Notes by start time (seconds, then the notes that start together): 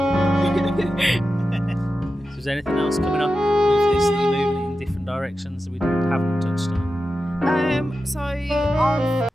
Already playing: C#4
0.10 G1 F3 G3 A#3
0.14 C#4 F4
1.06 A#1
2.02 C#2
2.66 G#3 A#3 C#4 E4 F#4
2.97 D#2
3.02 F#4
3.35 G#4
3.92 F2
4.87 F#2
5.81 G#2 F3 G#3 C4 D#4 F4
6.75 F2
7.41 D#3 A#3 C4 D4 F#4
7.70 C2
8.50 D4
8.64 A#1
8.74 D#4
8.98 C4
9.20 A#3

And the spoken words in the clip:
you got a cake, you're. So is there anything else coming up with this that you're moving it in different directions that we haven't touched on? Um, so I've